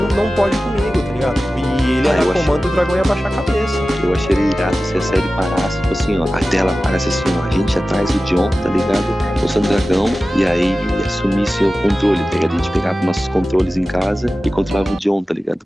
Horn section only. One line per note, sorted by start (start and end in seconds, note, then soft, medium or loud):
0.10 0.79 F4 medium
0.10 0.51 G#4 medium
0.10 0.52 C5 loud
0.52 0.78 G#4 loud
0.79 1.20 D4 medium
0.79 1.20 F4 medium
0.79 1.18 B4 medium
1.20 1.75 D4 medium
1.20 1.75 F4 medium
1.20 1.59 B4 medium
1.62 1.77 B4 medium
1.78 2.59 E4 medium
1.78 2.59 G4 medium
1.78 2.05 C5 loud
2.04 2.20 A#4 loud
2.20 2.46 C5 loud
2.46 2.62 A#4 medium
2.61 3.43 E4 medium
2.61 3.05 G4 medium
2.61 3.01 C5 loud
3.04 3.45 G4 medium
3.04 3.45 C5 medium
3.04 3.47 E5 loud
3.47 4.28 G#4 medium
3.47 4.28 C#5 medium
3.47 3.86 F5 loud
3.88 4.13 F5 medium
4.14 4.31 E5 medium
4.30 4.65 A4 medium
4.30 4.97 C5 medium
4.30 4.65 D#5 loud
4.64 5.13 A4 medium
4.64 4.99 D5 loud
4.98 5.15 C5 medium
5.15 5.96 C#4 medium
5.15 5.96 F4 medium
5.15 5.40 A#4 loud
5.40 5.57 C#5 loud
5.56 6.15 A#4 medium
5.56 6.15 C#5 medium
5.56 6.18 F5 loud
6.41 6.82 D4 medium
6.41 6.82 F4 medium
6.41 6.81 B4 loud
6.82 7.25 E4 medium
6.82 7.24 G4 medium
6.82 7.25 C5 loud
7.25 8.03 C4 medium
7.25 7.68 E4 medium
7.25 7.68 G4 medium
7.67 8.03 E4 medium
7.67 8.36 G4 medium
7.67 8.02 A#4 medium
8.03 8.50 C4 medium
8.03 8.50 E4 medium
8.03 8.37 G#4 medium
8.37 8.53 G4 medium
8.52 9.75 C4 medium
8.52 9.75 F4 medium
8.52 9.79 G#4 loud
10.21 11.44 F4 medium
10.21 11.44 G#4 medium
10.21 11.44 C5 loud
11.49 11.88 F4 medium
11.49 11.88 A#4 medium
11.91 12.58 C4 medium
11.91 12.58 E4 medium
11.91 12.59 G#4 medium
12.59 13.40 C4 soft
12.59 13.40 E4 soft
12.59 13.40 G4 medium